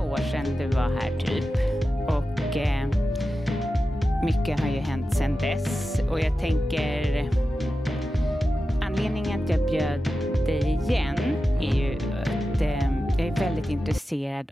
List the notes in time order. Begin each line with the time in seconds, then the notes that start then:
Already playing: A#1 C3 A#3 D#4 G4 D#5
0.15 C2 C3 A#3 D#4 G4, snare, closed hi-hat
0.30 A#3 D#4 G4
0.42 F1 F3 C4 D#4 G#4, closed hi-hat
0.72 F1 C5, kick, closed hi-hat
0.99 F1 F3 C4 D#4 G#4, snare, closed hi-hat
1.26 F3 C4 D#4 G#4 C5, snare, closed hi-hat
1.41 closed hi-hat
1.54 G#1 F3 C4 D#4 G#4, kick, closed hi-hat
1.70 C4 D#4 G#4
1.81 C2 F5, kick, closed hi-hat
1.97 C4 D#4 G#4
2.08 G#1 F3 C4 D#4 G#4, kick, closed hi-hat
2.36 A#1 F3 C4 D#4 G#4, snare, closed hi-hat
2.42 D#5
2.52 C4 D#4 G#4
2.64 G#1, kick, closed hi-hat
2.80 C4 D#4 G#4
2.91 A#1 A#2 G#3 D4 F4 D5, kick, closed hi-hat
3.19 A#1 A#2 G#3 D4 F4, snare, closed hi-hat
3.46 A#2 G#3 D4 F4 F5, snare, closed hi-hat
3.62 closed hi-hat
3.74 C2 A#2 G#3 D4 F4, kick, closed hi-hat
3.90 G#3 D4 F4
4.02 D2 G5, kick, closed hi-hat
4.19 G#3 D4 F4
4.29 G#1 A#2 G#3 D4 F5, kick, closed hi-hat
4.34 F4
4.57 A#1 A#2 G#3 D4 F4, snare, closed hi-hat
4.74 G#3 D4 F4
4.84 F1, closed hi-hat
5.01 G#3 D4 F4
5.12 G1 G3 B3 F4 G#4 D5, kick, closed hi-hat
5.39 G1 G3 B3 F4 G#4, snare, closed hi-hat
5.65 G3 B3 F4 D5, snare, closed hi-hat
5.69 G#4
5.81 closed hi-hat
5.95 B1 G3 B3 F4 G#4, kick, closed hi-hat
6.10 B3 F4 G#4
6.22 D2 B4, kick, closed hi-hat
6.36 B3 F4 G#4
6.49 B1 G3 B3 F4 G#4, kick, closed hi-hat
6.76 C2 G3 B3 F4 G#4 B4, snare, closed hi-hat
6.90 B3 F4 G#4
7.04 B1, kick, closed hi-hat
7.19 B3 F4 G#4
7.30 C2 C3 A#3 D#4 G4 C5, kick, closed hi-hat
7.35 C5
7.58 C2 C3 A#3 D#4 G4, snare, closed hi-hat
7.85 C3 A#3 D#4 G4 C5 D#5, snare, closed hi-hat
8.02 closed hi-hat
8.14 D2 C3 A#3 D#4 G4, kick, closed hi-hat
8.28 A#3 D#4 G4
8.41 D#2 A#3 D#4 G4 D#5, kick, closed hi-hat
8.45 F5
8.56 A#3 D#4 G4
8.65 C3 A#3 F5
8.69 C2 D#4 G4 D#5, kick, closed hi-hat
8.95 C3 A#3 D#4 G4, snare, closed hi-hat
9.12 A#3 D#4 G4
9.24 F1 F3 G#3 C4 D#4 F4 G#4 C5, closed hi-hat
9.52 C5, kick, closed hi-hat
9.78 F1 F3 C4 D#4 G#4, snare, closed hi-hat
10.05 F3 G#3 C4 D#4 F4 G#4, snare, closed hi-hat
10.10 C5
10.21 closed hi-hat
10.34 F1 F3 C4 D#4 G#4, kick, closed hi-hat
10.50 C4 D#4 G#4
10.61 C2 G#3 D#4 F4 C5 F5, kick, closed hi-hat
10.78 C4 D#4 G#4
10.89 D2 F3 C4 D#4 G#4, kick, closed hi-hat
11.17 D#2 F3 C4 D#4 G#4 D#5, snare, closed hi-hat
11.32 C4 D#4 G#4
11.44 G#1, kick, closed hi-hat
11.59 C4 D#4 G#4
11.71 A#1 A#2 F3 G#3 D4 F4 A#4, kick, closed hi-hat
11.75 D5
11.99 A#1 A#2 F3 G#3 D4, snare, closed hi-hat
12.25 A#2 F3 G#3 D4 F4 A#4, snare, closed hi-hat
12.30 F5
12.41 closed hi-hat
12.54 C2 A#2 F3 G#3 D4, kick, closed hi-hat
12.70 F3 G#3 D4
12.80 D2 G#3 D4 F4 G4, kick, closed hi-hat
12.86 G5
12.97 F3 G#3 D4
13.09 G#1 A#2 F3 G#3 D4 F5, kick, closed hi-hat
13.36 A#1 A#2 F3 G#3 D4, snare, closed hi-hat
13.51 F3 G#3 D4
13.64 F1, closed hi-hat
13.78 F3 G#3 D4
13.89 C2 C3 D#3 A#3 D4 D#4 C5, kick, closed hi-hat
13.94 C5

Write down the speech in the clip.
år sedan du var här typ. Och eh, mycket har ju hänt sedan dess. Och jag tänker... Anledningen att jag bjöd dig igen är ju att eh, jag är väldigt intresserad